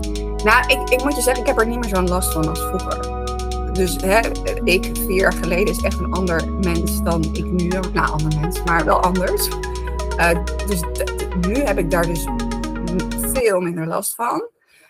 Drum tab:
HH |xx-xxx-xxx-xxx-x|xx-xxx-xxx-xxx-x|xx-xxx-xxx-xxx-x|xx-xxx-xxx-xxx-x|

HH |xx-xxx-xxx-xxx-x|xx-xxx-xxx-xxx-x|xx-xxx-xxx-xxx-x|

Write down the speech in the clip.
Nou, ik, ik moet je zeggen, ik heb er niet meer zo'n last van als vroeger dus hè, ik vier jaar geleden is echt een ander mens dan ik nu. Nou, ander mens, maar wel anders. Uh, dus nu heb ik daar dus veel minder last van.